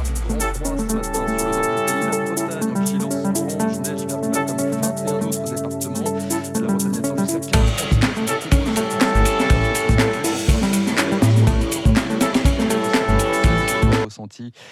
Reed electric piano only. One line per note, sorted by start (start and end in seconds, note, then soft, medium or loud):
0.30 0.38 A3 medium
0.65 0.78 C#4 medium
0.79 0.87 A3 medium
0.90 0.96 A3 medium
1.14 1.25 A4 medium
1.28 1.36 A3 medium
2.02 2.07 A3 medium
2.12 2.23 A4 medium
2.37 2.43 E4 medium
2.61 2.72 A3 medium
2.75 2.98 G3 medium
3.00 3.05 A3 medium
3.11 3.23 C#4 medium
3.25 3.29 G3 medium
3.35 3.42 E4 medium
3.60 3.73 A3 medium
4.23 4.31 A3 medium
4.58 4.71 C#4 loud
4.72 4.80 A3 medium
4.83 4.89 A3 medium
5.07 5.18 A4 medium
5.21 5.29 A3 medium
5.95 6.00 A3 medium
6.06 6.16 A4 medium
6.30 6.37 E4 medium
6.55 6.65 A3 medium
6.69 6.92 G3 medium
6.93 6.98 A3 medium
7.04 7.16 C#4 medium
7.18 7.23 G3 loud
7.29 7.35 E4 medium
7.53 7.67 A3 loud
8.16 8.25 A3 medium
8.52 8.65 C#4 loud
8.66 8.74 A3 medium
8.77 8.83 A3 medium
9.01 9.12 A4 medium
9.15 9.23 A3 medium
9.89 9.94 A3 medium
10.00 10.10 A4 medium
10.24 10.30 E4 medium
10.49 10.59 A3 medium
10.63 10.86 G3 loud
10.87 10.92 A3 medium
10.98 11.10 C#4 loud
11.12 11.17 G3 loud
11.23 11.29 E4 medium
11.47 11.60 A3 loud
12.10 12.18 A3 medium
12.45 12.58 C#4 loud
12.59 12.67 A3 medium
12.70 12.76 A3 medium
12.95 13.05 A4 medium
13.08 13.16 A3 medium
13.82 13.87 A3 medium
13.93 14.03 A4 medium